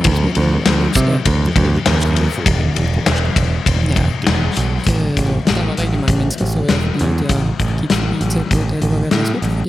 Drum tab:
RD |xxxxxxxx|xxxxxxxx|--------|--------|
HH |--------|--------|xxxxxxxx|xxxxxxxx|
SD |--o---o-|--o---o-|--o---o-|--o---o-|
BD |o--ooo--|o--ooo--|oo--o---|oo--o---|